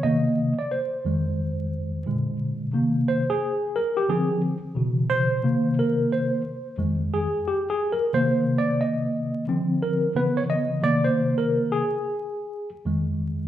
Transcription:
0.03 C3 D#3 A#3 D#5
0.59 D5
0.71 C5
1.05 F2 D#3 G#3
2.06 A#2 D3 G#3
2.73 C3 D#3 A#3
3.08 C5
3.30 G#4
3.76 A#4
3.97 G4
4.09 D3 F3 C4 G#4
4.75 B2 C#3 E3
5.10 C5
5.43 C3 D#3 A#3
5.79 A#4
6.12 C5
6.78 F2 D#3 G#3
7.14 G#4
7.48 G4
7.70 G#4
7.92 A#4
8.13 C3 D#3 A#3 C5
8.58 D5
8.81 D#5
9.48 D3 F3 C4
9.82 A#4
10.15 C#3 E3 B3 B4
10.37 C#5
10.50 D#5
10.82 C3 D#3 A#3 D5
11.04 C5
11.38 A#4
11.72 G#4
12.85 F2 D#3 G#3

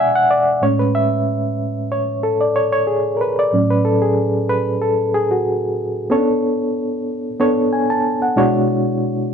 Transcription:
Already playing: B2 G#3 D4 C#5 D5 E5 F#5 G#5
0.16 F#5
0.31 D5
0.62 A2 G#3 C#4 C#5
0.79 B4
0.95 E5
1.92 C#5
2.23 A4
2.41 D5
2.56 C#5
2.73 C#5
2.87 G#4
3.17 A#4
3.21 B4
3.39 D5
3.53 A2 F#3 C#4
3.71 B4
3.85 A4
4.02 G#4
4.49 B4
4.82 A4
5.14 G#4
5.31 F#4
6.10 B3 C#4 A4 C#5
6.17 D4
7.40 B3 D4 A4 C#5
7.73 G#5
7.90 A5
8.22 F#5
8.36 B2 G#3 D4 E4 F#4 C#5

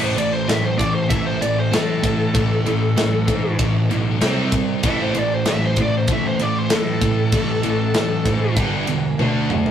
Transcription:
Already playing: A1 A2 E3 A3
0.03 C5
0.16 A1 A2 E3 D5, ride
0.33 C5
0.48 A1 A2 E3 E5, snare, ride
0.63 C5
0.78 A1 A2 E3 D5, kick, ride
0.95 C5
1.09 A1 A2 E3 E5, kick, ride
1.26 C5
1.41 A2 E3 D5, ride
1.59 C5
1.72 A2 E3 A4, snare, ride
2.03 A2 E3, kick, ride
2.34 A1 A2 E3, kick, ride
2.65 A1 A2 E3, ride
2.96 A1 A2 E3, snare, ride
3.27 G#2 A2 E3, kick, ride
3.59 A1 A2 E3, kick, ride
3.89 B1 A2 E3, ride
4.21 C2 C3 G3 C4, snare, ride
4.52 C3 G3, kick, ride
4.83 A1 A2 E3 A3 E5, kick, ride
5.02 C5
5.15 A1 A2 E3, ride
5.19 D5
5.34 C5
5.46 A1 A2 E3 E5, snare, ride
5.65 C5
5.76 A1 A2 E3, kick, ride
5.81 D5
5.98 C5
6.07 A1 A2 E3, kick, ride
6.12 E5
6.27 C5
6.39 A2 E3 D5, ride
6.58 C5
6.70 A2 E3, snare, ride
6.76 A4
7.01 A2 E3, kick, ride
7.32 A1 A2 E3, kick, ride
7.63 A1 A2 E3, ride
7.94 A1 A2 E3, snare, ride
8.25 G#2 A2 E3, kick, ride
8.56 G1 G2 D3 G3, kick, ride
8.87 E1 G2 D3, ride
9.19 D2 D3 A3 D4, high tom
9.50 D3 A3, mid tom
9.66 floor tom

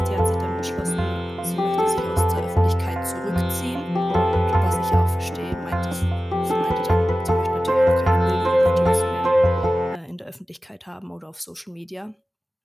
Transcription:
Already playing: F2 C3 F3 G4 A4 B4
0.00 tabla ge
0.18 C3 A4, tabla tin, tabla ge
0.59 tabla te
0.68 tabla te
0.79 F3, tabla ke
0.88 tabla te
0.98 tabla na, tabla ge
1.38 tabla tin
1.43 F3
1.58 G4
1.78 A4, tabla te
1.87 tabla te
1.97 B4, tabla ke
2.04 F2, tabla te
2.17 A4, tabla tin, tabla ge
2.37 B4
2.57 A4, tabla tin, tabla ge
2.64 C3
2.96 tabla na
3.27 F3
3.36 tabla na, tabla ge
3.75 tabla tin
3.87 F3
3.95 G4
4.10 B4
4.14 A4, tabla na, tabla ge
4.33 B4, tabla ge
4.48 F2
4.53 A4, tabla na, tabla ge
4.72 B4, tabla ge
4.92 A4, tabla tin, tabla ge
5.09 C3
5.33 tabla te
5.43 tabla te
5.52 tabla ke
5.63 tabla te
5.69 F3, tabla na, tabla ge
5.91 tabla te
6.02 tabla ge
6.12 tabla tin
6.31 F3 G4
6.50 A4, tabla te
6.60 tabla te
6.70 B4, tabla ke
6.80 tabla te
6.90 F2 A4, tabla na, tabla ge
7.08 B4, tabla ge
7.29 A4, tabla tin, tabla ge
7.52 C3
7.68 C5, tabla te
7.87 B4, tabla tin, tabla ge
8.06 A4, tabla na, tabla ge
8.13 F3
8.45 C5, tabla te
8.61 C5
8.66 B4, tabla tin, tabla ge
8.74 F3
8.85 A4, tabla na, tabla ge
9.24 C5, tabla te
9.34 F2
9.44 B4, tabla tin, tabla ge
9.58 B4
9.63 C3 A4, tabla tin, tabla ge

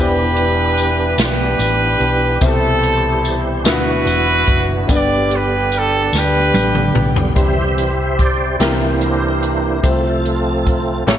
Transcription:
Already playing: E1 E3 B3 D4 E4 G4 B4
0.02 D5
0.36 closed hi-hat
0.78 closed hi-hat, tambourine
1.18 B1 D4 B4, snare, closed hi-hat, tambourine
1.22 G4
1.59 A1, closed hi-hat, tambourine
2.00 B1, closed hi-hat
2.41 C2 B2 C3 E3 G3 E4 G4 A4 C5, kick, closed hi-hat, tambourine
2.83 closed hi-hat
3.25 closed hi-hat, tambourine
3.64 D2 B2 D3 E3 B3 D4 E4 F4 F#4 B4, snare, closed hi-hat, tambourine
3.68 E4 F#4 B4
4.06 E1, closed hi-hat, tambourine
4.48 F#1, kick, closed hi-hat
4.87 G1 G2 D3 G3 A#3 B3 D4 G4 D5, kick, closed hi-hat, tambourine
4.91 G4 B4 D5
4.96 B3
5.31 B4, closed hi-hat
5.72 A4, closed hi-hat, tambourine
6.13 D2 D4 G4, snare, tambourine
6.17 B4
6.54 A1, high tom, tambourine
6.75 mid tom
6.94 B1, mid tom
7.16 floor tom
7.35 C2 C3 E3 G3 C4 D4 G4 C5 E5, kick, closed hi-hat
7.43 E4
7.78 closed hi-hat
8.19 D5, kick, closed hi-hat
8.59 C2 C3 E3 G3 A#3 C4 D4 E4 G4 A#4 C5, snare, closed hi-hat
9.01 closed hi-hat
9.42 closed hi-hat
9.82 C2 C3 F3 G3 A3 C4 F4 A4 C5, kick, closed hi-hat
9.89 A3
10.25 closed hi-hat
10.67 kick, closed hi-hat
11.07 A1 A2 G3 A#3 C#4 G4 A4 C#5, snare, closed hi-hat

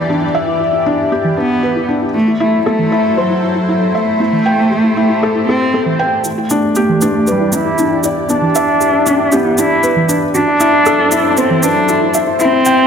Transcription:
Already playing: E3 D4 E4 G4 B4 D5
0.09 D4 G4
0.21 E4
0.35 E4 E5
0.47 E4
0.60 E4
0.73 E4
0.86 D4 E4
1.11 B3 G4
1.24 E3
1.37 B3 D4 B4
1.63 G4 B4
1.76 E4
1.89 D4 E4
2.02 E4
2.14 F#3 A3 E4 A4 C5
2.28 E4
2.40 A3 E4
2.66 A3 B3 A4
2.79 E3
2.91 E4 B4
3.17 F#3 F#4 C5
3.30 E4
3.43 E4
3.55 E4
3.68 F#3 E4
3.81 E4
3.94 A3 E4 E5
4.19 A3 B3 E4 G4
4.33 E3
4.46 B4 G5
4.71 G4
4.84 E4
4.97 E4
5.09 E4
5.22 E4 A4
5.35 E4
5.48 C4 E4 A4
5.74 B3 A4
5.86 E3
5.99 B4 G5
6.24 E3 A3 E4 G4 D5, shaker
6.38 E4
6.50 D4 E4, shaker
6.75 B3 G4, shaker
6.89 E3
7.01 D4 B4, shaker
7.27 G3 G4 B4, shaker
7.40 E4
7.52 E4, shaker
7.66 E4
7.78 D4 E4, shaker
7.91 E4
8.03 E4 D5, shaker
8.29 B3 D4, shaker
8.42 E3
8.55 B4 E5, shaker
8.81 G4, shaker
8.93 E4
9.06 D4 E4, shaker
9.19 E4
9.32 B3 E4 G4, shaker
9.45 E4
9.57 D4 E4, shaker
9.83 B3 B4, shaker
9.96 E3
10.09 D4 B4, shaker
10.34 F#3 D4 F#4 A4 C5, shaker
10.47 E4
10.60 E4, shaker
10.73 E4
10.86 E4 A4, shaker
10.99 E4
11.11 E4, shaker
11.31 D4
11.37 B3 C4 C5, shaker
11.50 E3
11.63 D4 B4, shaker
11.89 E4 F#4, shaker
12.01 E4
12.14 E4 E5, shaker
12.27 E4
12.39 A3 C4 E4 G4, shaker
12.53 E4
12.65 E4 G5, shaker

